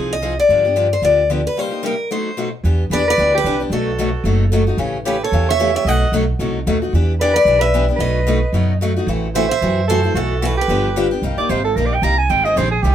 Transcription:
Already playing: C2 F3 C4 D#4 G#4
0.13 D#5
0.22 F3 C4 D#4 G#4
0.40 D5
0.49 G2 D3 F3 B3 D4 G4
0.65 B3 D4 G4
0.76 D3 F3 B3 D4 G4
0.93 C5
1.02 D2 D3 F3 B3 D4 G4 D5
1.30 D3 F3 B3 D4 G4
1.47 B4
1.57 C3 G3 A#3 D#4 G4 C5
1.71 A#3 D#4 G4
1.83 C3 G3 A#3 D#4 G4 A#4
2.10 B2 F#3 A3 D#4 F#4 C5
2.37 B2 F#3 A3 D#4 F#4
2.63 E2 E3 B3 D4 G4
2.90 E2 E3 B3 D4 G4 B4 D5
3.08 B4 D5
3.18 D2 E3 B3 D4 G4
3.35 G4 B4
3.44 C2 E3 B3 D4 G4
3.60 B3 D4 G4
3.70 B1 B2 F#3 A3 D#4 F#4 A4
3.98 B2 F#3 A3 D#4 F#4
4.24 F#1 B2 F#3 A3 D#4 F#4
4.52 B2 F#3 A3 D#4 F#4
4.67 A3 D#4 F#4
4.77 A1 C#3 E3 A3 C#4 G4
5.05 C#3 E3 A3 C#4 G4 B4
5.23 A4 C#5
5.32 E2 C#3 E3 A3 C#4 G4
5.49 C#5 E5
5.59 C#3 E3 A3 C#4 G4
5.75 A3 C#4 G4 C#5 E5
5.85 B1 B2 F#3 A3 D#4 F#4 D#5 F#5
6.12 B1 B2 F#3 A3 D#4 F#4
6.39 C2 B2 F#3 A3 D#4 F#4
6.67 D#2 B2 F#3 A3 D#4 F#4
6.82 A3 D#4 F#4
6.93 E2 E3 B3 D4 G4
7.19 E3 B3 D4 G4 B4 D5
7.33 B4 D5
7.45 B1 E3 B3 D4 G4
7.59 B4 E5
7.74 E3 B3 D4 G4
7.88 B3 D4 G4
7.96 B1 B2 F#3 B4
8.00 A3 D#4 F#4 D#5
8.27 B2 F#3 A3 D#4 F#4
8.52 F#2 B2 F#3 A3 D#4 F#4
8.81 B2 F#3 A3 D#4 F#4
8.96 A3 D#4 F#4
9.07 A1 C3 E3 A3 E4 F#4
9.35 C3 E3 A3 E4 F#4 C5 E5
9.49 C5 E5
9.62 F#2 C3 E3 A3 E4 F#4
9.88 C3 E3 A3 E4 F#4 A4 C5
10.03 A3 E4 F#4
10.14 B1 B2 E3 A3 E4 F#4 A4
10.42 B2 E3 A3 E4 F#4 B4
10.57 G4
10.61 B4
10.68 G1 D3 F3 B3 D4 G4
10.96 D3 F3 B3 D4 G4
11.11 B3 D4 G4
11.22 C2 C3 G3 A#3 D#4 G4
11.38 A#3 D#4 G4 D5, muted upright bass stroke
11.49 G#1 C3 G3 A#3 D#4 G4 C5
11.64 A4
11.76 A#1 C3 G3 A#3 D#4 G4 A#4
11.86 D5
11.94 G5
12.02 C2 C3 G3 A#3 D#4 G4 A#5
12.18 G#5
12.29 G#1 D#3 G3 C4 D#4 G#4 G5
12.45 C4 D#4 G#4 D#5
12.56 A#1 D#3 G3 C4 D#4 G#4 C5
12.71 G#4
12.83 C2 D#3 G3 C4 D#4 G4 G#4

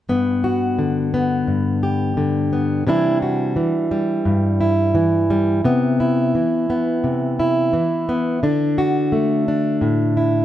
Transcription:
0.09 G2 B3
0.44 F#4
0.79 D3
1.14 B3
1.47 G2
1.83 G4
2.17 D3
2.53 B3
2.87 C3 E3 G3 D4 E4
3.22 F#4
3.56 E3
3.91 G3
4.25 G2
4.61 E4
4.95 E3
5.30 G3
5.64 C3 B3
6.00 E4
6.35 E3
6.70 B3
7.04 C3
7.40 E4
7.73 E3
8.09 B3
8.43 D3 D4
8.78 F#4
9.12 A3
9.48 D4
9.81 A2
10.17 E4

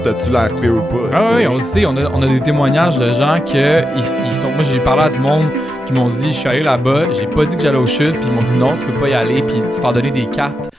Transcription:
Already playing: E3 F3 C4 A4 C5
0.09 F3
0.22 F2 F4 B4
0.36 F2
0.50 C3 C5
0.63 F2
0.77 E3
0.91 C3
1.04 C3
1.18 F3
1.32 F3
1.59 C4
1.72 F2
1.86 E3
2.00 F2
2.14 F2
2.27 A3
2.41 C3 G3 E4 B4 E5
2.54 C3
2.68 G3
2.81 C3
2.95 B3 D5
3.09 G3
3.22 G3
3.36 C4
3.50 C4 E5
3.77 C3
4.04 C3
4.18 G3
4.31 C3
4.45 C4
4.59 C3 B4
4.72 C3
4.86 G3
5.00 C3
5.13 B3
5.27 G3
5.41 G3
5.54 C4
5.68 C4
5.95 C3
6.23 C3
6.36 G3
6.50 C3
6.63 C4
6.77 B2 A3 D4 F4 B4
6.91 B2
7.04 F3 B4
7.18 B2
7.32 A3
7.45 F3
7.59 F3 A4
7.73 B3
7.86 B3 B4
8.13 B2 A4
8.41 B2
8.54 F3
8.68 B2 B4
8.82 B3
8.95 B2 A4
9.09 B2
9.23 F3
9.36 B2
9.50 A3
9.63 F3
9.77 F3
9.91 B3
10.04 B3
10.31 B3
10.59 D3

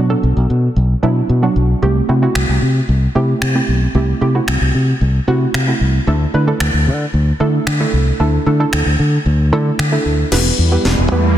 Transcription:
Already playing: B2
0.10 F#3 B3 D4 A4
0.23 B1
0.37 B1
0.50 B2
0.76 B1
1.03 B2 F#3 B3 D4 E4
1.29 B2
1.42 F#3 B3 D4 F#4
1.56 B1
1.82 C2 A3 C4 E4 G4
2.09 C3 A3 C4 E4 F#4
2.22 A3 C4 E4 F#4
2.35 C2, finger snap
2.49 C2
2.62 C3
2.89 C2
3.15 C3 A3 C4 E4 G4
3.42 C3, finger snap
3.55 A3 C4 E4 G4
3.68 B1
3.95 C2 A3 C4 E4 G4
4.21 C3 A3 C4 E4 G4
4.35 A3 C4 E4 F#4
4.48 C2, finger snap
4.61 C2
4.75 C3
5.01 C2
5.28 C3 A3 C4 E4 F#4
5.54 C3, finger snap
5.67 A3 C4 E4 F#4
5.81 C2
6.07 D2 A3 D4 E4 A4
6.34 D3 A3 D4 E4 B4
6.47 A3 D4 E4 A4
6.60 D2, finger snap
6.74 D2
6.87 D3
7.14 D2
7.40 D3 A3 D4 E4 A4
7.67 D3, finger snap
7.80 A3 D4 E4 A4
7.93 C2
8.20 D2 A3 D4 E4 A4
8.46 D3 A3 D4 E4 A4
8.60 A3 D4 E4 A4
8.73 D2, finger snap
8.86 D2
8.99 D3
9.26 D2
9.52 D3 A3 D4 E4 A4
9.79 D3, finger snap
9.92 A3 D4 E4 A4
10.05 D2
10.32 E1 G3 B3 E4 G4 B4, snare, crash, riser
10.59 E2
10.72 B3 E4 G4 B4
10.85 E1, snare
10.98 E1
11.12 E2 B3 E4 G4 B4

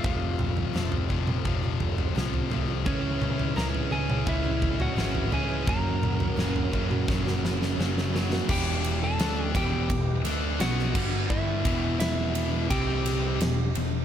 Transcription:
Already playing: F4 F5
0.03 F1 F2 C3 F3 A3 C4 F4, kick, floor tom
0.38 F3 A3 C4 F4, floor tom, mid tom
0.56 F3 A3 C4 F4, floor tom
0.73 F1 F2 C3 F3 A3 C4 F4, snare
0.92 floor tom
1.08 F1 F2 C3 F3 A3 C4 F4, kick
1.27 F3 A3 C4 F4, mid tom
1.44 F1 F2 C3 F3 A3 C4 F4, kick, floor tom, mid tom
1.62 F3 A3 C4 F4
1.80 F1, floor tom, mid tom
1.97 F3 A3 C4 F4, floor tom
2.15 C2 F2 C3 F3 A3 C4 F4, snare
2.34 floor tom
2.50 F2 C3 F3 A3 C4 F4, floor tom
2.67 F3 A3 C4 F4
2.85 C#2 C#3 E3 G#3 C#4 E4 C#5, kick, floor tom
3.20 C#3 E3 G#3 C#4 E4, floor tom, mid tom
3.37 G#3 C#4 E4, floor tom
3.56 C#2 C#3 E3 G#3 C#4 E4 A#4 A#5, snare
3.75 floor tom
3.91 C#2 C#3 E3 G#3 C#4 E4 G#4 G#5
4.08 G#3 C#4 E4, mid tom
4.26 C#2 C#3 E3 G#3 C#4 E4 E5, kick, floor tom, mid tom
4.43 G#3 C#4 E4
4.62 kick, floor tom
4.79 G#3 C#4 E4 F#4 F#5, floor tom
4.96 G#1 C#3 E3 G#3 C#4 E4, snare
5.15 floor tom
5.31 C#2 C#3 E3 G#3 C#4 E4 G#4 G#5, floor tom
5.49 G#3 C#4 E4
5.66 F#1 F#2 C#3 F#3 A#3 C#4 F#4 A#4 A#5, kick, floor tom
6.01 F#3 A#3 C#4 F#4, floor tom, mid tom
6.19 F#3 A#3 C#4 F#4, floor tom
6.36 F#1 F#2 C#3 F#3 A#3 C#4 F#4, snare
6.56 floor tom
6.72 F#1 F#2 C#3 F#3 A#3 C#4 F#4, kick
6.90 F#3 A#3 C#4 F#4, mid tom
7.03 G#5
7.08 F#1 F#2 C#3 F#3 A#3 C#4 F#4, kick, snare
7.25 F#3 A#3 C#4 F#4, snare
7.42 F#1, snare
7.61 F#3 A#3 C#4 F#4, snare
7.78 F#1 F#2 C#3 F#3 A#3 C#4 F#4, snare
7.98 snare
8.13 F#2 C#3 F#3 A#3 C#4 F#4, snare
8.31 F#3 A#3 C#4 F#4, snare
8.49 E1 E2 B2 E3 G4 G5, kick, crash
8.84 ride
9.03 A4 A5
9.19 D2 D3 A3 D4, snare, ride
9.46 G5
9.55 E1 E2 B2 E3 G4 G5, kick, snare, ride
9.89 E1 E2 B2, kick, ride
10.24 D2 D3 A3 D4, snare, ride
10.60 B1 B2 F#3 B3 F#4 F#5, snare, ride
10.79 snare
10.95 G1 G2 D3 G3, kick, crash
11.30 E4 E5, kick
11.65 E1 E2 B2 E3, kick, ride
12.00 E4 E5, snare, ride
12.35 ride
12.70 C2 C3 G3 C4 G4 G5, kick, ride
13.06 snare, ride
13.40 E1 E2 B2, snare, ride
13.75 E1 E2 B2, ride

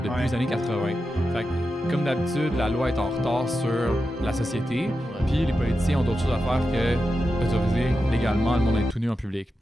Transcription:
Already playing: C3 C4 G#4 C5
0.14 F2
0.48 F2 F3 G#3 F4
0.82 F3
1.00 G4
1.16 F2 C3 F4
1.50 F2 F3
1.83 F2 F3 G#3
2.16 F2 F3
2.50 C2 C3 E3 E4 G4
2.86 C2
3.18 C2 C3 G3
3.53 C3
3.85 C2 C3
4.18 C2 E3 C#4
4.52 C2 C3 G3 C4
4.87 C2 C3 E3
5.02 A#3
5.18 F1 F2 C3 G#3 C4 G#4 C5 F5, taiko, sub drop
5.53 F3
5.87 F2
6.20 F2, taiko
6.53 F2 C4
6.89 F2
7.22 F2 F4, taiko
7.57 F2
7.89 C2 G3 E4 G4 G5, taiko
8.23 C3
8.57 C2

